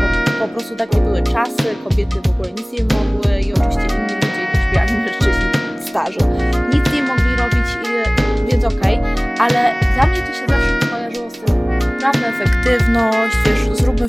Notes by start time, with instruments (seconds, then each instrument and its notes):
Already playing: sub bass D#1, upright piano F#3 A#3 C#4 D#4 F4 F5, muted trumpet A#4
0.13 closed hi-hat
0.26 snare, closed hi-hat, shaker
0.59 closed hi-hat, shaker
0.79 closed hi-hat
0.89 upright piano G#3 A#3 C4, closed hi-hat, shaker
0.93 sub bass A#1, upright piano D4 F4, kick
1.26 closed hi-hat, high woodblock, shaker
1.45 closed hi-hat
1.58 snare, closed hi-hat, shaker
1.91 sub bass A#1, kick, closed hi-hat, shaker
2.11 closed hi-hat, high woodblock
2.24 kick, closed hi-hat, shaker
2.44 closed hi-hat
2.57 closed hi-hat, high woodblock, shaker
2.77 sub bass A#1, closed hi-hat
2.89 sub bass G#1, upright piano G#3 A#3 C4 D4 G4, snare, closed hi-hat, shaker
2.99 upright piano G#4
3.23 sub bass F1, kick, closed hi-hat, shaker
3.42 closed hi-hat
3.53 sub bass D#1, upright piano F#3 A#3 C#4, kick, closed hi-hat, shaker
3.58 upright piano D#4 F5
3.77 muted trumpet G#4
3.89 muted trumpet F#4, closed hi-hat, high woodblock, shaker
4.09 closed hi-hat
4.21 snare, closed hi-hat, shaker
4.54 sub bass F#1, kick, closed hi-hat, shaker
4.74 kick, closed hi-hat, high woodblock
4.88 closed hi-hat, shaker
5.08 closed hi-hat
5.19 sub bass D#1, upright piano F#3 A#3 C#4 D#4 F4, muted trumpet A#4, kick, closed hi-hat, high woodblock, shaker
5.41 closed hi-hat
5.53 snare, closed hi-hat, shaker
5.86 closed hi-hat, shaker
6.06 closed hi-hat
6.16 upright piano G#3 A#3 C4, kick, closed hi-hat, shaker
6.20 sub bass A#1, upright piano D4 F4
6.39 muted trumpet F#4, closed hi-hat
6.53 muted trumpet F4, closed hi-hat, high woodblock, shaker
6.72 kick, closed hi-hat
6.85 snare, closed hi-hat, shaker
7.06 closed hi-hat
7.18 sub bass A#1, kick, closed hi-hat, shaker
7.38 closed hi-hat, high woodblock
7.51 kick, closed hi-hat, shaker
7.71 closed hi-hat
7.84 muted trumpet G#4, closed hi-hat, high woodblock, shaker
8.05 sub bass A#1, closed hi-hat
8.16 sub bass G#1, upright piano G#3 A#3 C4 D4 G4, snare, closed hi-hat, shaker
8.26 upright piano G#4
8.37 closed hi-hat
8.50 sub bass F1, kick, closed hi-hat, shaker
8.70 closed hi-hat
8.80 sub bass D#1, upright piano F#3 A#3 C#4, kick, closed hi-hat, shaker
8.86 upright piano D#4 F5
9.04 muted trumpet G#4
9.16 muted trumpet F#4, closed hi-hat, high woodblock, shaker
9.36 closed hi-hat
9.49 snare, closed hi-hat, shaker
9.82 sub bass F#1, kick, closed hi-hat, shaker
10.02 kick, closed hi-hat, high woodblock
10.15 closed hi-hat, shaker
10.35 closed hi-hat
10.47 sub bass D#1, upright piano F#3 A#3 C#4 D#4 F4, muted trumpet A#4, kick, closed hi-hat, high woodblock, shaker
10.69 closed hi-hat
10.81 snare, closed hi-hat, shaker
11.14 closed hi-hat, shaker
11.34 closed hi-hat
11.43 upright piano G#3 A#3 C4, closed hi-hat, shaker
11.48 sub bass A#1, upright piano D4 F4, kick
11.68 muted trumpet F#4
11.80 muted trumpet F4, closed hi-hat, high woodblock, shaker
12.00 closed hi-hat
12.13 snare, closed hi-hat, shaker
12.46 sub bass A#1, kick, closed hi-hat, shaker
12.66 closed hi-hat, high woodblock
12.79 kick, closed hi-hat, shaker
12.99 closed hi-hat
13.12 muted trumpet G#4, closed hi-hat, high woodblock, shaker
13.32 sub bass A#1, closed hi-hat
13.43 sub bass G#1, upright piano G#3 A#3 C4 D4 G4, snare, closed hi-hat, shaker
13.53 upright piano G#4
13.77 sub bass F1, kick, closed hi-hat, shaker
13.98 closed hi-hat